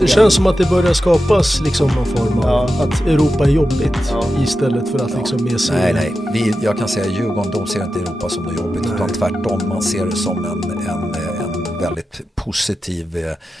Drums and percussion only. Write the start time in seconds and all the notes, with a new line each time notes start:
0.00 closed hi-hat
0.11 open hi-hat
0.37 kick, closed hi-hat
0.63 open hi-hat
0.88 kick, clap, closed hi-hat
1.14 open hi-hat
1.28 closed hi-hat, high conga
1.39 kick, closed hi-hat, low conga
1.65 open hi-hat
1.90 kick, clap, closed hi-hat
2.05 closed hi-hat
2.16 open hi-hat, high conga, low conga
2.42 kick, closed hi-hat
2.68 open hi-hat
2.82 closed hi-hat
2.93 kick, clap, closed hi-hat
3.07 high conga
3.19 open hi-hat, low conga
3.32 closed hi-hat, high conga
3.45 kick, closed hi-hat
3.70 open hi-hat, low conga
3.85 kick
3.96 kick, clap, closed hi-hat
4.10 closed hi-hat
4.22 open hi-hat
4.47 closed hi-hat
4.99 closed hi-hat
5.39 closed hi-hat
5.50 closed hi-hat
6.01 closed hi-hat
6.16 closed hi-hat
6.52 closed hi-hat
7.04 closed hi-hat
7.44 closed hi-hat
7.55 closed hi-hat
8.06 closed hi-hat
8.20 closed hi-hat
8.57 closed hi-hat
9.09 closed hi-hat
9.49 closed hi-hat
9.60 closed hi-hat
10.11 closed hi-hat
10.26 closed hi-hat
10.63 closed hi-hat
11.14 closed hi-hat
11.54 closed hi-hat
11.65 closed hi-hat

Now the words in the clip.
Det känns som att det börjar skapas liksom någon form av att Europa är jobbigt istället för att liksom med sig... Nej, nej. Vi, jag kan säga Djurgården, de ser inte Europa som något jobbigt, nej. utan tvärtom, man ser det som en, en, en väldigt positiv